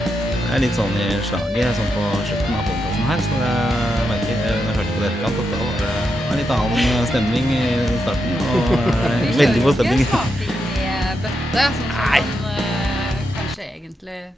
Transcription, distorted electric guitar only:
0.00 1.34 A#2 medium
0.00 1.35 F3 loud
0.00 1.36 A#3 loud
1.61 3.68 G#2 medium
1.61 3.69 D#3 loud
1.61 3.70 G#3 loud
3.70 5.77 G#2 medium
3.70 5.77 D#3 medium
3.70 5.78 G#3 loud
5.78 7.60 D#2 medium
5.78 7.60 A#2 loud
5.78 7.61 D#3 loud
7.61 9.69 C2 loud
7.61 9.70 G2 loud
7.61 9.70 C3 loud
9.96 10.22 C2 medium
9.96 10.22 G2 medium
9.96 10.23 C3 loud
10.23 10.44 C2 medium
10.23 10.44 G2 medium
10.48 10.73 A#2 medium
10.48 10.74 F3 medium
10.48 10.74 A#3 loud
10.73 11.00 C2 loud
10.73 11.00 G2 loud
10.73 11.00 C3 medium
11.01 11.22 C2 medium
11.01 11.22 G2 medium
11.26 12.05 D#2 medium
11.26 12.05 A#2 medium
11.26 12.05 D#3 loud
12.05 12.30 C2 medium
12.05 12.30 G2 loud
12.05 12.31 C3 loud
12.31 12.53 C2 medium
12.31 12.53 G2 medium
12.57 12.82 A#2 loud
12.57 12.82 F3 loud
12.57 12.82 A#3 medium
12.82 13.08 C2 loud
12.82 13.08 G2 loud
12.82 13.09 C3 loud
13.09 13.31 C2 medium
13.09 13.31 G2 medium
13.35 13.54 D#2 medium
13.35 13.54 A#2 loud
13.35 13.54 D#3 loud

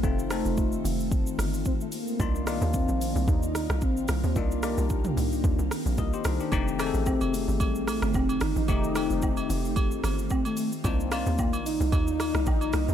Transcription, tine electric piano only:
0.00 0.04 A3 medium
0.00 0.26 A3 medium
0.00 0.04 C4 medium
0.00 0.26 C4 medium
0.00 0.04 D#4 medium
0.00 0.05 F4 medium
0.04 0.26 D#4 medium
0.04 0.26 F4 medium
0.31 1.18 A3 medium
0.31 1.18 C4 medium
0.31 1.18 D#4 medium
0.31 1.18 A4 medium
2.20 2.42 A#3 medium
2.20 2.42 D4 medium
2.20 2.42 D#4 medium
2.20 2.42 F4 medium
2.47 3.34 A#3 medium
2.47 3.34 D4 medium
2.47 3.34 D#4 medium
2.47 3.34 F4 medium
4.36 4.58 A#3 medium
4.36 4.58 D4 medium
4.36 4.59 D#4 medium
4.36 4.59 F4 medium
4.63 5.50 A#3 medium
4.63 5.50 D4 medium
4.63 5.50 D#4 medium
4.63 5.51 G4 medium
5.99 6.13 A#4 medium
5.99 6.13 D#5 medium
6.14 6.25 G4 medium
6.14 6.25 C5 medium
6.26 6.40 D#4 medium
6.26 6.40 A4 medium
6.40 6.66 D4 medium
6.40 6.52 G4 medium
6.52 6.74 A3 medium
6.52 6.74 C4 medium
6.52 6.75 D#4 medium
6.52 6.75 G4 loud
6.79 7.66 A3 medium
6.79 7.66 C4 medium
6.79 7.66 D#4 medium
6.79 6.87 G#4 medium
6.87 7.70 A4 medium
8.68 8.91 A3 medium
8.68 8.91 C4 medium
8.68 8.91 D#4 medium
8.68 8.91 G4 medium
8.95 9.82 A3 medium
8.95 9.83 C4 medium
8.95 9.83 D#4 medium
8.95 9.83 G4 medium
10.85 11.07 A#3 medium
10.85 11.07 D4 medium
10.85 11.07 D#4 medium
10.85 11.07 F4 medium
11.12 11.99 A#3 medium
11.12 11.99 D#4 medium
11.12 11.99 F4 medium
11.12 11.99 D5 medium

